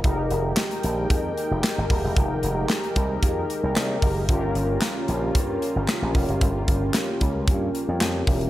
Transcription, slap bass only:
X:1
M:4/4
L:1/16
Q:1/4=113
K:Fm
V:1 name="Slap bass" clef=bass
F,,,2 F,,,2 z2 B,,,2 F,,2 z F,,, z A,,, E,,, =E,,, | F,,,2 F,,,2 z2 C,,2 F,,2 z C,, C,,2 _G,,,2 | G,,,2 G,,,2 z2 B,,,2 G,,2 z G,,, z B,,, F,,, _G,,, | G,,,2 G,,,2 z2 D,,2 G,,2 z F,, F,,2 =E,,,2 |]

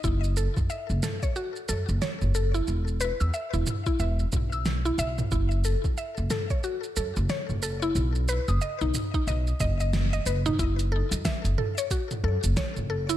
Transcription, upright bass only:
X:1
M:4/4
L:1/16
Q:"Swing 16ths" 1/4=91
K:F#dor
V:1 name="Upright bass" clef=bass
F,,,2 z F,, z F,,, z4 F,, F,,, z F,,,2 z | E,,,2 z E,, z E,,, z2 E,,, z B,,,3 z B,,, z | F,,,2 z F,, z F,,, z4 F,, F,,, z F,,,2 z | B,,,2 z F,,, z B,,, z2 B,,, z F,,,3 z F,,, z |
F,,,2 z F,, z F,,, z4 F,, F,,, z F,,,2 z |]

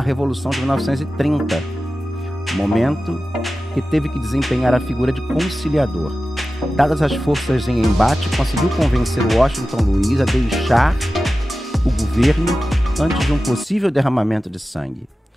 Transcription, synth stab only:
X:1
M:4/4
L:1/16
Q:"Swing 16ths" 1/4=123
K:Fm
V:1 name="Synth stab"
z6 [G,B,EF]4- [G,B,EF] [G,B,EF] z4 | z6 [G,B,EF]4- [G,B,EF] [G,B,EF] z4 | z6 [E,_G,_CD]4- [E,G,CD] [E,G,CD] z4 | z6 [E,_G,_CD]4 [E,G,CD]6 |
[G,B,EF]6 [G,B,EF]4- [G,B,EF] [G,B,EF] z4 | z6 [G,B,EF]4- [G,B,EF] [G,B,EF] z4 | z6 [E,_G,_CD]4- [E,G,CD] [E,G,CD] z4 |]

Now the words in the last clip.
Revolução de 1930. Momento que teve que desempenhar a figura de conciliador. Dadas as forças em embate, conseguiu convencer Washington Luiz a deixar o governo antes de um possível derramamento de sangue.